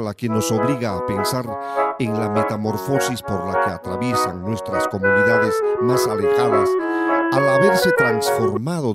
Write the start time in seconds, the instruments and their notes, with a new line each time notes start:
0.29 accordion E3
0.57 accordion G#3 B3 E4
0.88 accordion B2
1.16 accordion G#3 B3 E4
1.47 accordion C#3
1.76 accordion G#3 C#4 E4
2.05 accordion G#2
2.34 accordion G#3 C#4 E4
2.65 accordion F#2
2.94 accordion A#3 C#4 F#4
3.23 accordion C#3
3.53 accordion A#3 C#4 F#4
3.83 accordion B2
4.11 accordion B3 D#4 F#4
4.42 accordion F#2
4.72 accordion B3 D#4 F#4
5.03 accordion E3, clarinet B4
5.32 accordion G#3 B3 E4
5.46 clarinet A4
5.62 accordion B2, clarinet G#4
5.77 clarinet F#4
5.91 accordion G#3 B3 E4
6.08 clarinet A4
6.22 accordion C#3, clarinet G#4
6.50 accordion G#3 C#4 E4, clarinet F#4
6.79 accordion G#2, clarinet E4
7.07 accordion G#3 C#4 E4
7.36 accordion F#2, clarinet C#5
7.66 accordion A#3 C#4 F#4
7.81 clarinet B4
7.96 accordion C#3, clarinet A#4
8.10 clarinet G#4
8.25 accordion A#3 C#4 F#4
8.41 clarinet F#4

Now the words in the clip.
la que nos obliga a pensar en la metamorfosis por la que atraviesan nuestras comunidades más alejadas al haberse transformado